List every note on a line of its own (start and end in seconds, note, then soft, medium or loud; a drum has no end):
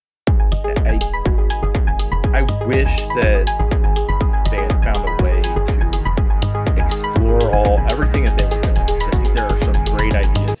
0.27 10.55 G#2 medium
0.27 10.55 D#3 medium
0.27 0.37 G#4 medium
0.27 kick loud
0.40 0.51 G#5 medium
0.52 0.85 G#1 loud
0.52 0.62 D#5 medium
0.52 closed hi-hat loud
0.64 0.76 G#4 loud
0.76 0.88 D#5 medium
0.76 kick loud
0.89 1.22 D#1 medium
0.89 1.00 G#5 loud
1.01 1.07 G#4 medium
1.01 closed hi-hat loud
1.13 1.23 B5 loud
1.26 1.36 G#1 medium
1.26 1.35 F#4 medium
1.26 kick loud
1.38 1.44 G#4 medium
1.50 1.60 G#5 loud
1.50 closed hi-hat loud
1.62 1.83 G#1 medium
1.62 1.74 G#4 loud
1.75 1.85 G#4 medium
1.75 kick loud
1.87 2.07 F#1 loud
1.87 1.99 G#5 loud
1.99 2.05 G#4 medium
1.99 closed hi-hat loud
2.12 2.45 F#1 medium
2.12 2.21 B5 loud
2.24 2.34 G#4 medium
2.24 kick loud
2.36 2.48 G#5 medium
2.48 2.82 G#2 medium
2.48 2.58 D#5 medium
2.48 closed hi-hat loud
2.61 2.73 G#4 loud
2.73 2.85 D#5 medium
2.73 kick loud
2.86 2.96 D#2 medium
2.86 2.97 G#5 loud
2.98 3.04 G#4 medium
2.98 closed hi-hat loud
3.10 3.20 B5 loud
3.22 3.32 A#1 medium
3.22 3.32 F#4 medium
3.22 kick loud
3.35 3.41 G#4 medium
3.47 3.57 G#5 loud
3.47 closed hi-hat loud
3.59 3.79 A#1 medium
3.59 3.70 G#4 loud
3.71 3.81 G#4 medium
3.71 kick loud
3.84 4.04 G#1 medium
3.84 3.96 G#5 medium
3.96 4.02 G#4 medium
3.96 closed hi-hat loud
4.08 4.42 G#1 medium
4.08 4.18 B5 loud
4.21 4.31 G#4 medium
4.21 kick loud
4.33 4.45 G#5 medium
4.45 4.79 G#1 loud
4.45 4.55 D#5 medium
4.45 closed hi-hat loud
4.58 4.69 G#4 loud
4.70 4.82 D#5 medium
4.70 kick loud
4.82 5.15 D#1 medium
4.82 4.94 G#5 loud
4.95 5.00 G#4 medium
4.95 closed hi-hat loud
5.07 5.17 B5 loud
5.19 5.29 G#1 medium
5.19 5.29 F#4 medium
5.19 kick loud
5.32 5.37 G#4 medium
5.44 5.54 G#5 loud
5.44 closed hi-hat loud
5.56 5.76 G#1 medium
5.56 5.67 G#4 medium
5.68 5.78 G#4 medium
5.68 kick loud
5.81 6.01 F#1 loud
5.81 5.92 G#5 loud
5.93 5.99 G#4 medium
5.93 closed hi-hat loud
6.05 6.39 F#1 medium
6.05 6.15 B5 loud
6.17 6.27 G#4 medium
6.17 kick loud
6.30 6.42 G#5 medium
6.42 6.75 G#2 medium
6.42 6.52 D#5 medium
6.42 closed hi-hat loud
6.54 6.66 G#4 loud
6.67 6.78 D#5 medium
6.67 kick loud
6.79 6.89 D#2 medium
6.79 6.91 G#5 loud
6.91 6.97 G#4 medium
6.91 closed hi-hat loud
7.04 7.13 B5 loud
7.16 7.49 G#2 loud
7.16 7.26 F#4 medium
7.16 kick loud
7.28 7.34 G#4 medium
7.41 7.50 G#4 medium
7.41 closed hi-hat loud
7.53 7.73 G#1 loud
7.53 7.64 G#5 loud
7.65 7.75 G#4 medium
7.65 kick loud
7.77 7.87 B1 loud
7.77 7.83 G#5 medium
7.90 7.96 G#4 medium
7.90 closed hi-hat loud
8.02 8.35 B1 medium
8.02 8.12 D#5 medium
8.14 8.24 G#4 medium
8.14 kick loud
8.14 closed hi-hat medium
8.27 8.38 G#5 medium
8.27 closed hi-hat soft
8.39 8.72 G#1 medium
8.39 8.49 D#5 medium
8.39 closed hi-hat medium
8.51 8.63 G#4 loud
8.51 closed hi-hat soft
8.63 8.75 D#5 medium
8.63 kick loud
8.63 closed hi-hat medium
8.76 9.09 D#1 medium
8.76 8.87 G#5 loud
8.76 closed hi-hat soft
8.88 8.94 G#4 medium
8.88 closed hi-hat loud
9.00 9.10 B5 loud
9.00 closed hi-hat soft
9.12 9.23 G#1 medium
9.12 9.22 F#4 medium
9.12 kick loud
9.12 closed hi-hat medium
9.25 9.31 G#4 medium
9.25 closed hi-hat soft
9.37 9.47 G#5 loud
9.37 closed hi-hat loud
9.49 9.70 G#1 medium
9.49 9.61 G#4 loud
9.49 closed hi-hat soft
9.62 9.72 G#4 loud
9.62 kick loud
9.62 closed hi-hat medium
9.74 9.94 F#1 loud
9.74 9.86 G#5 loud
9.74 closed hi-hat soft
9.86 9.92 G#4 medium
9.86 closed hi-hat loud
9.98 10.32 F#1 loud
9.98 10.08 B5 loud
9.98 closed hi-hat soft
10.11 10.21 G#4 medium
10.11 kick loud
10.11 closed hi-hat medium
10.23 10.35 G#5 medium
10.23 closed hi-hat soft
10.35 10.55 G#2 medium
10.35 10.45 D#5 medium
10.35 closed hi-hat medium
10.48 10.55 G#4 loud
10.48 closed hi-hat soft